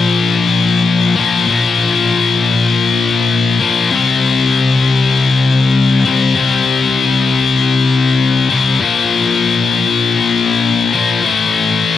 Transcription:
0, 0, Header, 1, 2, 480
1, 0, Start_track
1, 0, Tempo, 610998
1, 1155, Time_signature, 4, 2, 24, 8
1, 9404, End_track
2, 0, Start_track
2, 0, Title_t, "Distorted electric guitar"
2, 0, Program_c, 0, 30
2, 0, Note_on_c, 0, 46, 91
2, 0, Note_on_c, 0, 53, 93
2, 0, Note_on_c, 0, 58, 105
2, 898, Note_off_c, 0, 46, 0
2, 900, Note_off_c, 0, 58, 0
2, 907, Note_off_c, 0, 53, 0
2, 909, Note_on_c, 0, 58, 99
2, 927, Note_on_c, 0, 53, 85
2, 938, Note_on_c, 0, 46, 77
2, 1138, Note_off_c, 0, 58, 0
2, 1140, Note_off_c, 0, 46, 0
2, 1147, Note_off_c, 0, 53, 0
2, 1149, Note_on_c, 0, 46, 89
2, 1165, Note_on_c, 0, 53, 89
2, 1178, Note_on_c, 0, 58, 98
2, 2820, Note_off_c, 0, 46, 0
2, 2823, Note_off_c, 0, 58, 0
2, 2828, Note_off_c, 0, 53, 0
2, 2833, Note_on_c, 0, 58, 89
2, 2848, Note_on_c, 0, 53, 81
2, 2862, Note_on_c, 0, 46, 70
2, 3061, Note_off_c, 0, 58, 0
2, 3069, Note_off_c, 0, 53, 0
2, 3072, Note_off_c, 0, 46, 0
2, 3076, Note_on_c, 0, 48, 86
2, 3092, Note_on_c, 0, 55, 80
2, 3103, Note_on_c, 0, 60, 90
2, 4742, Note_off_c, 0, 48, 0
2, 4744, Note_off_c, 0, 60, 0
2, 4751, Note_off_c, 0, 55, 0
2, 4754, Note_on_c, 0, 60, 89
2, 4766, Note_on_c, 0, 55, 83
2, 4778, Note_on_c, 0, 48, 70
2, 4979, Note_off_c, 0, 48, 0
2, 4981, Note_off_c, 0, 60, 0
2, 4988, Note_off_c, 0, 55, 0
2, 4989, Note_on_c, 0, 48, 83
2, 5005, Note_on_c, 0, 55, 92
2, 5015, Note_on_c, 0, 60, 83
2, 6658, Note_off_c, 0, 48, 0
2, 6665, Note_off_c, 0, 60, 0
2, 6666, Note_off_c, 0, 55, 0
2, 6675, Note_on_c, 0, 60, 89
2, 6688, Note_on_c, 0, 55, 85
2, 6700, Note_on_c, 0, 48, 74
2, 6901, Note_off_c, 0, 60, 0
2, 6908, Note_off_c, 0, 55, 0
2, 6911, Note_off_c, 0, 48, 0
2, 6914, Note_on_c, 0, 46, 90
2, 6931, Note_on_c, 0, 53, 91
2, 6939, Note_on_c, 0, 58, 85
2, 8580, Note_off_c, 0, 46, 0
2, 8581, Note_off_c, 0, 58, 0
2, 8588, Note_off_c, 0, 53, 0
2, 8590, Note_on_c, 0, 58, 95
2, 8602, Note_on_c, 0, 53, 87
2, 8617, Note_on_c, 0, 46, 74
2, 8818, Note_off_c, 0, 58, 0
2, 8824, Note_off_c, 0, 53, 0
2, 8825, Note_off_c, 0, 46, 0
2, 8828, Note_on_c, 0, 45, 77
2, 8843, Note_on_c, 0, 52, 89
2, 8857, Note_on_c, 0, 57, 103
2, 9404, Note_off_c, 0, 45, 0
2, 9404, Note_off_c, 0, 52, 0
2, 9404, Note_off_c, 0, 57, 0
2, 9404, End_track
0, 0, End_of_file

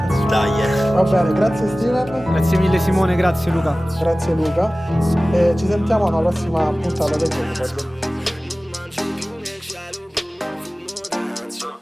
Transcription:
0, 0, Header, 1, 2, 480
1, 0, Start_track
1, 0, Key_signature, 4, "major"
1, 0, Tempo, 672646
1, 64, Time_signature, 6, 3, 24, 8
1, 546, Tempo, 720288
1, 1026, Tempo, 779221
1, 1506, Tempo, 828729
1, 1986, Tempo, 892857
1, 3906, Tempo, 878477
1, 6317, End_track
2, 0, Start_track
2, 0, Title_t, "Harp"
2, 0, Program_c, 0, 46
2, 0, Note_on_c, 0, 35, 75
2, 0, Note_on_c, 0, 42, 55
2, 0, Note_on_c, 0, 75, 53
2, 0, Note_on_c, 0, 78, 58
2, 0, Note_on_c, 0, 81, 61
2, 0, Note_on_c, 0, 87, 85
2, 66, Note_on_c, 0, 37, 73
2, 69, Note_on_c, 0, 85, 81
2, 84, Note_off_c, 0, 81, 0
2, 87, Note_off_c, 0, 78, 0
2, 89, Note_off_c, 0, 42, 0
2, 90, Note_off_c, 0, 75, 0
2, 94, Note_off_c, 0, 35, 0
2, 94, Note_off_c, 0, 87, 0
2, 185, Note_on_c, 0, 76, 54
2, 311, Note_on_c, 0, 80, 59
2, 429, Note_on_c, 0, 73, 51
2, 536, Note_off_c, 0, 76, 0
2, 544, Note_on_c, 0, 76, 57
2, 660, Note_on_c, 0, 75, 51
2, 774, Note_on_c, 0, 35, 62
2, 779, Note_on_c, 0, 87, 74
2, 800, Note_off_c, 0, 76, 0
2, 802, Note_off_c, 0, 37, 0
2, 802, Note_off_c, 0, 85, 0
2, 803, Note_off_c, 0, 73, 0
2, 805, Note_off_c, 0, 80, 0
2, 864, Note_off_c, 0, 75, 0
2, 900, Note_on_c, 0, 78, 54
2, 1036, Note_on_c, 0, 81, 52
2, 1142, Note_on_c, 0, 75, 47
2, 1253, Note_off_c, 0, 78, 0
2, 1260, Note_on_c, 0, 78, 55
2, 1388, Note_on_c, 0, 76, 44
2, 1501, Note_on_c, 0, 83, 71
2, 1504, Note_on_c, 0, 40, 55
2, 1522, Note_off_c, 0, 35, 0
2, 1523, Note_off_c, 0, 87, 0
2, 1525, Note_off_c, 0, 75, 0
2, 1525, Note_off_c, 0, 78, 0
2, 1530, Note_off_c, 0, 81, 0
2, 1592, Note_off_c, 0, 76, 0
2, 1623, Note_on_c, 0, 76, 46
2, 1739, Note_on_c, 0, 47, 40
2, 1743, Note_on_c, 0, 80, 43
2, 1863, Note_on_c, 0, 71, 44
2, 1980, Note_off_c, 0, 76, 0
2, 1987, Note_on_c, 0, 76, 48
2, 2096, Note_on_c, 0, 75, 44
2, 2208, Note_off_c, 0, 76, 0
2, 2215, Note_on_c, 0, 76, 45
2, 2297, Note_off_c, 0, 75, 0
2, 2323, Note_off_c, 0, 71, 0
2, 2329, Note_on_c, 0, 71, 49
2, 2445, Note_off_c, 0, 80, 0
2, 2452, Note_on_c, 0, 80, 46
2, 2571, Note_off_c, 0, 71, 0
2, 2577, Note_on_c, 0, 71, 42
2, 2692, Note_off_c, 0, 76, 0
2, 2698, Note_on_c, 0, 76, 45
2, 2820, Note_off_c, 0, 80, 0
2, 2827, Note_on_c, 0, 80, 47
2, 2938, Note_off_c, 0, 40, 0
2, 2944, Note_on_c, 0, 40, 51
2, 2967, Note_off_c, 0, 47, 0
2, 2974, Note_on_c, 0, 47, 46
2, 3004, Note_on_c, 0, 56, 46
2, 3034, Note_on_c, 0, 59, 44
2, 3062, Note_on_c, 0, 64, 43
2, 3091, Note_on_c, 0, 68, 43
2, 3633, Note_off_c, 0, 83, 0
2, 4687, Note_off_c, 0, 71, 0
2, 4809, Note_off_c, 0, 76, 0
2, 4879, Note_off_c, 0, 56, 0
2, 4909, Note_off_c, 0, 59, 0
2, 4938, Note_off_c, 0, 64, 0
2, 4940, Note_off_c, 0, 80, 0
2, 4967, Note_off_c, 0, 68, 0
2, 5060, Note_off_c, 0, 40, 0
2, 5090, Note_off_c, 0, 47, 0
2, 6317, End_track
0, 0, End_of_file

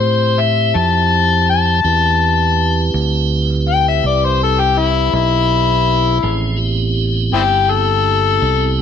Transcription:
0, 0, Header, 1, 4, 480
1, 0, Start_track
1, 0, Key_signature, 0, "minor"
1, 0, Tempo, 729927
1, 1209, Time_signature, 12, 3, 24, 8
1, 5799, End_track
2, 0, Start_track
2, 0, Title_t, "Harmonica"
2, 0, Program_c, 0, 22
2, 0, Note_on_c, 0, 72, 76
2, 268, Note_on_c, 0, 76, 71
2, 277, Note_off_c, 0, 72, 0
2, 501, Note_on_c, 0, 81, 75
2, 511, Note_off_c, 0, 76, 0
2, 961, Note_off_c, 0, 81, 0
2, 985, Note_on_c, 0, 81, 82
2, 1910, Note_off_c, 0, 81, 0
2, 2428, Note_on_c, 0, 79, 94
2, 2531, Note_off_c, 0, 79, 0
2, 2553, Note_on_c, 0, 76, 74
2, 2653, Note_off_c, 0, 76, 0
2, 2670, Note_on_c, 0, 74, 72
2, 2791, Note_on_c, 0, 72, 70
2, 2801, Note_off_c, 0, 74, 0
2, 2892, Note_off_c, 0, 72, 0
2, 2916, Note_on_c, 0, 69, 75
2, 3026, Note_on_c, 0, 67, 69
2, 3036, Note_off_c, 0, 69, 0
2, 3144, Note_on_c, 0, 64, 85
2, 3154, Note_off_c, 0, 67, 0
2, 3370, Note_off_c, 0, 64, 0
2, 3386, Note_on_c, 0, 64, 85
2, 4312, Note_off_c, 0, 64, 0
2, 4827, Note_on_c, 0, 60, 72
2, 4827, Note_on_c, 0, 64, 72
2, 4827, Note_on_c, 0, 67, 103
2, 4868, Note_off_c, 0, 64, 0
2, 4878, Note_off_c, 0, 60, 0
2, 5065, Note_on_c, 0, 69, 90
2, 5075, Note_off_c, 0, 67, 0
2, 5757, Note_off_c, 0, 69, 0
2, 5799, End_track
3, 0, Start_track
3, 0, Title_t, "Tonewheel organ"
3, 0, Program_c, 1, 16
3, 0, Note_on_c, 1, 60, 66
3, 0, Note_on_c, 1, 64, 61
3, 0, Note_on_c, 1, 67, 61
3, 0, Note_on_c, 1, 72, 61
3, 1182, Note_off_c, 1, 60, 0
3, 1183, Note_off_c, 1, 64, 0
3, 1184, Note_off_c, 1, 72, 0
3, 1187, Note_off_c, 1, 67, 0
3, 1212, Note_on_c, 1, 67, 59
3, 1214, Note_on_c, 1, 60, 59
3, 1215, Note_on_c, 1, 64, 62
3, 1217, Note_on_c, 1, 71, 65
3, 4065, Note_off_c, 1, 67, 0
3, 4066, Note_off_c, 1, 60, 0
3, 4067, Note_off_c, 1, 64, 0
3, 4067, Note_off_c, 1, 71, 0
3, 4096, Note_on_c, 1, 53, 57
3, 4096, Note_on_c, 1, 68, 52
3, 4099, Note_on_c, 1, 60, 59
3, 4099, Note_on_c, 1, 61, 61
3, 4317, Note_off_c, 1, 60, 0
3, 4320, Note_on_c, 1, 59, 61
3, 4321, Note_on_c, 1, 64, 67
3, 4325, Note_on_c, 1, 60, 57
3, 4326, Note_on_c, 1, 67, 58
3, 4333, Note_off_c, 1, 53, 0
3, 4333, Note_off_c, 1, 68, 0
3, 4334, Note_off_c, 1, 61, 0
3, 5799, Note_off_c, 1, 59, 0
3, 5799, Note_off_c, 1, 60, 0
3, 5799, Note_off_c, 1, 64, 0
3, 5799, Note_off_c, 1, 67, 0
3, 5799, End_track
4, 0, Start_track
4, 0, Title_t, "Fingered electric bass"
4, 0, Program_c, 2, 33
4, 0, Note_on_c, 2, 45, 74
4, 474, Note_off_c, 2, 45, 0
4, 493, Note_on_c, 2, 41, 81
4, 1189, Note_off_c, 2, 41, 0
4, 1212, Note_on_c, 2, 40, 70
4, 1908, Note_off_c, 2, 40, 0
4, 1934, Note_on_c, 2, 38, 78
4, 2630, Note_off_c, 2, 38, 0
4, 2656, Note_on_c, 2, 36, 81
4, 3351, Note_off_c, 2, 36, 0
4, 3375, Note_on_c, 2, 35, 81
4, 4071, Note_off_c, 2, 35, 0
4, 4099, Note_on_c, 2, 33, 77
4, 4794, Note_off_c, 2, 33, 0
4, 4811, Note_on_c, 2, 31, 80
4, 5510, Note_off_c, 2, 31, 0
4, 5536, Note_on_c, 2, 36, 84
4, 5799, Note_off_c, 2, 36, 0
4, 5799, End_track
0, 0, End_of_file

